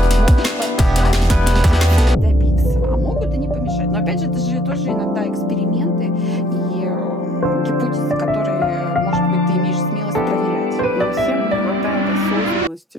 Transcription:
Already playing: detuned saw bass E1, tine electric piano B3 D4 E4 G4 B4, ambient pad D4 G4 E5
0.03 closed hi-hat
0.11 snare, closed hi-hat
0.28 kick, closed hi-hat
0.37 snare
0.44 snare, closed hi-hat
0.62 closed hi-hat
0.78 detuned saw bass E1, tine electric piano B3 D4 E4 G4, kick, closed hi-hat
0.96 snare, closed hi-hat
1.05 closed hi-hat
1.13 snare, closed hi-hat
1.22 snare, closed hi-hat
1.30 tine electric piano B3 D4 E4 B4, kick, snare, closed hi-hat
1.46 snare, closed hi-hat
1.55 snare, closed hi-hat
1.64 detuned saw bass E2, tine electric piano B3 D4 E4 G4, kick, snare, closed hi-hat
1.72 tine electric piano B3 D4 E4 G4, snare, closed hi-hat
1.81 snare, closed hi-hat
1.90 snare, closed hi-hat
1.97 detuned saw bass B1, grand piano A4, snare, closed hi-hat
2.07 snare, closed hi-hat
2.14 tine electric piano D3 C4 D4 F4 A4, ambient pad F3 D4 C5 F5, impact
2.65 grand piano B4
2.82 grand piano C5
3.16 grand piano D5
3.50 grand piano D5
3.67 grand piano F5
4.87 tine electric piano G3 C4 D4 E4 F4 A4, ambient pad A3 G4 D5
7.42 tine electric piano D3 C4 D4 F4 A4, ambient pad F3 D4, grand piano C5
8.11 grand piano D5
8.28 grand piano E5
8.62 grand piano F5
8.96 grand piano F5
9.13 grand piano A5
10.15 ambient pad G3 E4 D5, tine electric piano B3 D4 E4 G4, grand piano A4
10.33 riser
10.79 grand piano C5
10.83 grand piano B4
11.00 grand piano D5
11.17 grand piano E5
11.51 grand piano D5

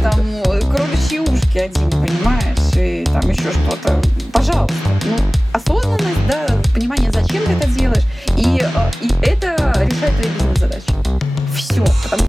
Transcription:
0.12 kick, closed hi-hat
0.45 analog synth bass G1, kick, closed hi-hat
0.61 analog synth bass C2, closed hi-hat
0.77 snare, closed hi-hat
0.93 analog synth bass C2
1.10 closed hi-hat
1.26 analog synth bass C2, closed hi-hat
1.42 kick, closed hi-hat
1.59 closed hi-hat
1.75 analog synth bass D2, closed hi-hat
1.91 analog synth bass D2, closed hi-hat
2.08 snare, closed hi-hat
2.24 analog synth bass D1, closed hi-hat
2.40 kick, closed hi-hat
2.57 analog synth bass D2, closed hi-hat
2.73 kick, closed hi-hat
3.05 analog synth bass D2, closed hi-hat
3.22 analog synth bass D1, closed hi-hat
3.38 snare, closed hi-hat
3.54 analog synth bass D2
3.71 closed hi-hat
3.87 analog synth bass D2, closed hi-hat
4.03 kick, closed hi-hat
4.20 closed hi-hat
4.36 analog synth bass G1, closed hi-hat
4.52 analog synth bass G1, closed hi-hat
4.69 snare, closed hi-hat
4.85 analog synth bass G2, closed hi-hat
5.01 snare, closed hi-hat
5.18 analog synth bass G1, closed hi-hat
5.34 kick, closed hi-hat
5.66 analog synth bass G1, kick, closed hi-hat
5.83 analog synth bass G2, closed hi-hat
5.99 snare, closed hi-hat
6.16 analog synth bass G1
6.32 closed hi-hat
6.48 analog synth bass G1, closed hi-hat
6.64 kick, closed hi-hat
6.81 closed hi-hat
6.97 analog synth bass F1, closed hi-hat
7.13 analog synth bass F1, closed hi-hat
7.30 snare, closed hi-hat
7.46 analog synth bass F2, closed hi-hat
7.62 kick, closed hi-hat
7.79 analog synth bass F1, closed hi-hat
7.95 kick, closed hi-hat
8.27 analog synth bass F1, closed hi-hat
8.44 analog synth bass F2, closed hi-hat
8.60 snare, closed hi-hat
8.76 analog synth bass F1
8.93 closed hi-hat
9.09 analog synth bass F1, closed hi-hat
9.25 kick, closed hi-hat
9.42 closed hi-hat
9.58 analog synth bass C2, kick, closed hi-hat
9.74 analog synth bass C2, closed hi-hat
9.91 snare, closed hi-hat
10.07 analog synth bass G1, closed hi-hat
10.23 snare, closed hi-hat
10.39 analog synth bass C2, closed hi-hat
10.56 kick, closed hi-hat
10.72 closed hi-hat
10.88 analog synth bass G1, kick, closed hi-hat
11.05 analog synth bass C2, closed hi-hat
11.21 high tom
11.37 high tom
11.70 mid tom
11.86 kick, closed hi-hat, crash, cabasa
12.03 closed hi-hat
12.19 analog synth bass F1, closed hi-hat, cabasa

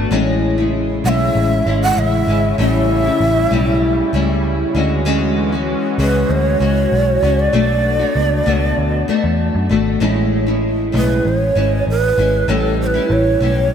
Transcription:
Already playing: nylon-string guitar B2 A3 D4 F#4
0.11 picked electric bass A1, nylon-string guitar A2 G#3 C#4 E4, analog synth pad C#3 G#3 C#4 E4
0.58 nylon-string guitar G#3 C#4 E4
1.04 picked electric bass B1, nylon-string guitar A2 G#3 C#4 E4, shakuhachi F#5
1.09 shakuhachi E5
1.35 picked electric bass A1
1.66 picked electric bass G#1, nylon-string guitar G#3 C#4 E4
1.83 shakuhachi F#5
1.97 picked electric bass A1, shakuhachi E5
2.27 picked electric bass G#1, nylon-string guitar G#3 C#4 E4
2.58 picked electric bass A1, nylon-string guitar A2 G3 C#4 E4, analog synth pad G3, shakuhachi E5
3.04 nylon-string guitar G3 C#4 E4
3.20 picked electric bass A1
3.51 picked electric bass B1, nylon-string guitar A2 G3 C#4 E4
4.13 picked electric bass C#2, nylon-string guitar A2 G3 C#4 E4
4.75 picked electric bass D2, nylon-string guitar D3 G#3 C#4 F#4, analog synth pad E3 G#3 C#4 F#4
5.05 nylon-string guitar D3 G#3 C#4 F#4
5.52 nylon-string guitar G#3 C#4 F#4
5.98 picked electric bass C#2, nylon-string guitar G#3 C#4 F#4, shakuhachi B4
6.29 picked electric bass D2, shakuhachi C#5
6.60 picked electric bass C#2, nylon-string guitar G#3 C#4 F#4
6.92 picked electric bass B1
7.23 picked electric bass C#2, nylon-string guitar G#3 C#4 F#4
7.39 shakuhachi D5
7.53 picked electric bass B1, nylon-string guitar B2 A3 D4 F#4, analog synth pad A3 B3 D4
7.99 nylon-string guitar A3 D4 F#4
8.15 picked electric bass C#2
8.46 picked electric bass C#2, nylon-string guitar B2 A3 D4 F#4
8.78 picked electric bass D2
9.08 nylon-string guitar B2 A3 D4 F#4, muted picked electric bass stroke
9.24 picked electric bass E2
9.55 picked electric bass F#2
9.69 picked electric bass G#1, nylon-string guitar B2 A3 D4 F#4
10.00 picked electric bass A1, nylon-string guitar A2 G#3 C#4 E4
10.47 nylon-string guitar G#3 C#4 E4
10.92 picked electric bass B1, nylon-string guitar A2 G#3 C#4 E4
10.98 shakuhachi B4
11.25 picked electric bass A1, shakuhachi C5
11.39 shakuhachi C#5
11.55 picked electric bass G#1, nylon-string guitar G#3 C#4 E4
11.87 picked electric bass A1, shakuhachi B4
12.17 picked electric bass G#1, nylon-string guitar G#3 C#4 E4
12.48 picked electric bass A1, nylon-string guitar A2 G3 C#4 E4, shakuhachi A4
12.82 shakuhachi C#5
12.86 shakuhachi B4
12.94 nylon-string guitar G3 C#4 E4
13.10 picked electric bass A1, shakuhachi C#5
13.40 picked electric bass B1, nylon-string guitar A2 G3 C#4 E4

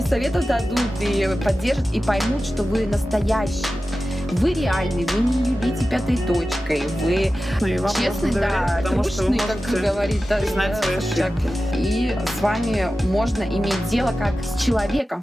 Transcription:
Already playing: detuned saw bass A1, analog synth pad F#3 C#4 C#5 E5
0.06 kick, closed hi-hat
0.24 closed hi-hat
0.34 digital synth lead F#4, kick
0.42 closed hi-hat
0.59 kick, closed hi-hat
0.77 detuned saw bass G#1, clap, closed hi-hat
0.95 detuned saw bass A1, closed hi-hat
1.01 closed hi-hat
1.06 cross-stick, clap
1.13 closed hi-hat
1.24 open hi-hat
1.31 closed hi-hat
1.41 cross-stick
1.49 analog synth pad D#5, kick, closed hi-hat
1.59 cross-stick
1.67 closed hi-hat
1.78 kick
1.85 closed hi-hat
2.03 closed hi-hat
2.14 open hi-hat
2.21 clap, closed hi-hat
2.39 detuned saw bass E1, closed hi-hat
2.45 closed hi-hat
2.57 closed hi-hat
2.75 cross-stick, closed hi-hat
2.93 kick, closed hi-hat
3.04 detuned saw bass B1
3.11 closed hi-hat
3.21 detuned saw bass E1, kick
3.29 detuned saw bass F#1, closed hi-hat
3.47 kick, closed hi-hat
3.65 clap, closed hi-hat
3.83 closed hi-hat
3.88 closed hi-hat
3.93 cross-stick, clap
4.01 closed hi-hat
4.11 open hi-hat
4.18 closed hi-hat
4.29 cross-stick
4.37 detuned saw bass F#1, analog synth pad E5, kick, closed hi-hat
4.47 cross-stick
4.55 closed hi-hat
4.65 digital synth lead A4, kick
4.73 closed hi-hat
4.91 closed hi-hat
5.02 open hi-hat
5.09 detuned saw bass F#1, clap, closed hi-hat
5.27 detuned saw bass A1, closed hi-hat
5.32 closed hi-hat
5.45 closed hi-hat
5.62 digital synth lead F#4, cross-stick, closed hi-hat
5.80 kick, closed hi-hat
5.98 closed hi-hat
6.09 kick
6.16 digital synth lead F#4, closed hi-hat
6.34 kick, closed hi-hat
6.52 detuned saw bass G#1, clap, closed hi-hat
6.70 detuned saw bass A1, closed hi-hat
6.76 closed hi-hat
6.81 cross-stick, clap
6.88 closed hi-hat
6.99 digital synth lead F#4, open hi-hat
7.06 digital synth lead F#4, closed hi-hat
7.17 cross-stick
7.23 analog synth pad D#5, kick, closed hi-hat
7.35 cross-stick
7.42 closed hi-hat
7.53 kick
7.60 closed hi-hat
7.78 closed hi-hat
7.88 open hi-hat
7.96 clap, closed hi-hat
8.14 detuned saw bass E1, closed hi-hat
8.19 closed hi-hat
8.32 closed hi-hat
8.50 cross-stick, closed hi-hat
8.68 kick, closed hi-hat
8.78 detuned saw bass B1, cross-stick
8.86 closed hi-hat
8.96 detuned saw bass E1, kick
9.04 detuned saw bass F#1, closed hi-hat
9.22 kick, closed hi-hat
9.40 clap, closed hi-hat
9.58 open hi-hat
9.63 closed hi-hat
9.68 cross-stick, clap
9.75 detuned saw bass B1, closed hi-hat
9.86 kick, open hi-hat
9.93 closed hi-hat
10.04 cross-stick
10.11 detuned saw bass F#1, analog synth pad F#3 C#4 C#5 F#5, kick, closed hi-hat, crash
10.22 cross-stick
10.40 digital synth lead A4, kick, closed hi-hat
10.47 cross-stick, closed hi-hat
10.76 open hi-hat
10.83 detuned saw bass F#1, cross-stick, clap, closed hi-hat
11.01 detuned saw bass A1, digital synth lead F#4, closed hi-hat
11.12 cross-stick, open hi-hat
11.19 closed hi-hat
11.37 kick
11.48 cross-stick
11.55 closed hi-hat
11.73 cross-stick
11.84 digital synth lead F#4, kick, closed hi-hat
11.91 closed hi-hat
12.09 cross-stick
12.20 open hi-hat
12.27 detuned saw bass G#1, clap, closed hi-hat
12.38 cross-stick
12.45 detuned saw bass A1, closed hi-hat
12.56 clap
12.63 closed hi-hat
12.74 kick, cross-stick, open hi-hat
12.99 kick, cross-stick, closed hi-hat
13.28 kick, closed hi-hat
13.35 cross-stick, closed hi-hat
13.64 cross-stick, open hi-hat
13.71 clap, closed hi-hat
13.89 detuned saw bass E1, closed hi-hat
14.00 cross-stick, open hi-hat
14.07 closed hi-hat
14.25 kick, cross-stick
14.43 closed hi-hat
14.54 detuned saw bass B1
14.61 cross-stick
14.71 detuned saw bass E1, kick, closed hi-hat
14.79 detuned saw bass F#1, closed hi-hat
14.89 cross-stick

